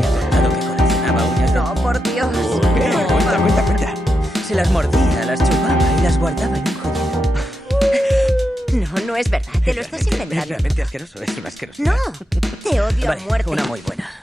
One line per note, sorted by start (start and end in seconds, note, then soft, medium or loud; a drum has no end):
0.00 0.16 C#2 loud
0.00 0.31 F3 medium
0.00 0.34 G#3 medium
0.00 0.22 D#4 medium
0.00 0.34 G4 loud
0.00 0.20 D5 medium
0.00 0.34 D#5 medium
0.00 kick medium
0.00 open hi-hat medium
0.00 tambourine medium
0.04 0.21 F4 medium
0.21 0.29 D2 medium
0.21 0.31 D#4 medium
0.21 0.49 C5 medium
0.21 closed hi-hat medium
0.31 0.53 D#2 loud
0.31 0.75 F3 medium
0.31 0.75 C4 medium
0.31 0.75 D#4 medium
0.31 0.40 F4 medium
0.31 kick loud
0.31 closed hi-hat medium
0.31 tambourine medium
0.39 0.78 G4 loud
0.50 closed hi-hat medium
0.61 closed hi-hat medium
0.61 tambourine medium
0.79 0.87 C2 loud
0.79 1.05 F3 medium
0.79 1.05 C4 medium
0.79 1.06 D#4 medium
0.79 1.06 G4 loud
0.79 kick loud
0.79 closed hi-hat medium
0.90 0.97 D#2 medium
0.90 snare loud
0.90 closed hi-hat medium
0.90 tambourine medium
1.07 1.28 D#2 medium
1.07 2.13 F3 medium
1.07 2.13 C4 medium
1.07 2.05 D#4 medium
1.07 2.06 G4 medium
1.07 closed hi-hat medium
1.18 open hi-hat loud
1.18 tambourine medium
1.36 kick medium
1.36 closed hi-hat medium
1.48 kick medium
1.48 closed hi-hat medium
1.66 closed hi-hat medium
1.76 1.97 C2 medium
1.76 closed hi-hat medium
1.76 tambourine medium
1.94 closed hi-hat medium
2.05 2.33 D4 medium
2.05 2.33 A#4 medium
2.05 snare loud
2.05 closed hi-hat medium
2.05 tambourine loud
2.23 2.31 D#2 medium
2.23 closed hi-hat medium
2.34 2.47 D#2 medium
2.34 2.51 F4 medium
2.34 2.51 D5 medium
2.34 open hi-hat medium
2.34 tambourine medium
2.52 2.60 E2 medium
2.52 2.62 D#4 medium
2.52 2.79 C5 medium
2.52 closed hi-hat medium
2.62 2.83 F2 loud
2.62 3.06 F3 medium
2.62 3.06 G#3 medium
2.62 3.06 D#4 medium
2.62 3.06 G4 medium
2.62 kick loud
2.62 closed hi-hat medium
2.62 tambourine medium
2.81 closed hi-hat medium
2.92 closed hi-hat medium
2.92 tambourine medium
3.09 3.17 D#2 loud
3.09 3.36 F3 medium
3.09 3.36 G#3 medium
3.09 3.36 D#4 medium
3.09 3.36 G4 loud
3.09 kick medium
3.09 closed hi-hat medium
3.20 3.28 F2 medium
3.20 snare loud
3.20 closed hi-hat medium
3.20 tambourine loud
3.38 3.59 F2 medium
3.38 4.44 F3 medium
3.38 4.44 G#3 medium
3.38 4.44 D#4 medium
3.38 4.45 G4 loud
3.38 closed hi-hat medium
3.49 kick loud
3.49 open hi-hat medium
3.49 tambourine medium
3.67 kick medium
3.67 closed hi-hat medium
3.78 closed hi-hat medium
3.96 closed hi-hat medium
4.07 4.27 D#2 loud
4.07 kick loud
4.07 closed hi-hat medium
4.07 tambourine medium
4.24 closed hi-hat medium
4.35 snare loud
4.35 closed hi-hat medium
4.35 tambourine loud
4.53 4.62 F2 medium
4.53 closed hi-hat medium
4.64 4.78 C#2 loud
4.64 kick medium
4.64 open hi-hat medium
4.64 tambourine medium
4.82 4.91 D2 medium
4.82 closed hi-hat medium
4.93 5.14 D#2 loud
4.93 5.36 F3 medium
4.93 5.37 C4 medium
4.93 5.37 D#4 medium
4.93 5.37 G4 medium
4.93 kick loud
4.93 closed hi-hat medium
4.93 tambourine medium
5.11 snare medium
5.11 closed hi-hat medium
5.22 closed hi-hat medium
5.22 tambourine medium
5.40 5.48 C2 loud
5.40 5.67 F3 medium
5.40 5.67 C4 medium
5.40 5.67 D#4 medium
5.40 5.67 G4 loud
5.40 kick loud
5.40 closed hi-hat medium
5.51 5.58 D#2 medium
5.51 snare loud
5.51 closed hi-hat medium
5.51 tambourine medium
5.69 5.90 D#2 loud
5.69 6.75 F3 medium
5.69 6.67 C4 medium
5.69 6.67 D#4 medium
5.69 5.75 F4 medium
5.69 closed hi-hat soft
5.77 6.70 G4 loud
5.77 kick medium
5.77 open hi-hat medium
5.77 tambourine medium
5.98 kick loud
5.98 snare medium
5.98 closed hi-hat medium
6.09 kick loud
6.09 closed hi-hat medium
6.27 closed hi-hat medium
6.37 6.58 C2 medium
6.37 closed hi-hat medium
6.37 tambourine medium
6.55 closed hi-hat medium
6.66 snare loud
6.66 closed hi-hat medium
6.66 tambourine loud
6.84 6.92 D#2 medium
6.84 6.95 G3 medium
6.84 6.95 D#4 medium
6.84 closed hi-hat soft
6.95 7.08 D#2 medium
6.95 7.13 A#3 medium
6.95 7.13 G4 medium
6.95 open hi-hat medium
6.95 tambourine medium
7.13 7.21 E2 medium
7.13 7.41 D4 medium
7.13 7.41 A#4 medium
7.13 closed hi-hat medium
7.24 kick loud
7.24 closed hi-hat medium
7.42 closed hi-hat medium
7.53 closed hi-hat medium
7.71 kick medium
7.71 closed hi-hat medium
7.82 snare loud
7.82 closed hi-hat medium
7.99 closed hi-hat soft
8.10 kick medium
8.10 closed hi-hat medium
8.28 kick medium
8.28 closed hi-hat medium
8.39 closed hi-hat medium
8.57 closed hi-hat soft
8.68 kick medium
8.68 closed hi-hat medium
8.86 closed hi-hat medium
8.97 snare loud
8.97 closed hi-hat medium
9.15 closed hi-hat soft
9.25 kick medium
9.25 closed hi-hat medium
9.43 closed hi-hat medium
9.54 kick loud
9.54 closed hi-hat medium
9.72 closed hi-hat medium
9.83 closed hi-hat medium
10.01 kick medium
10.01 closed hi-hat soft
10.12 snare loud
10.12 closed hi-hat medium
10.30 closed hi-hat soft
10.41 closed hi-hat medium
10.59 kick medium
10.59 closed hi-hat medium
10.70 kick medium
10.70 closed hi-hat medium
10.88 closed hi-hat soft
10.99 closed hi-hat medium
11.17 closed hi-hat medium
11.28 snare loud
11.28 closed hi-hat medium
11.46 closed hi-hat soft
11.56 closed hi-hat medium
11.75 closed hi-hat medium
11.85 kick loud
11.85 closed hi-hat medium
12.04 closed hi-hat medium
12.14 closed hi-hat medium
12.32 kick medium
12.32 closed hi-hat medium
12.43 snare loud
12.43 closed hi-hat medium
12.61 closed hi-hat soft
12.72 kick medium
12.72 closed hi-hat medium
12.90 kick medium
12.90 closed hi-hat medium
13.01 closed hi-hat medium
13.19 closed hi-hat soft
13.30 kick medium
13.30 closed hi-hat medium
13.48 closed hi-hat medium
13.58 snare loud
13.58 closed hi-hat medium
13.76 closed hi-hat soft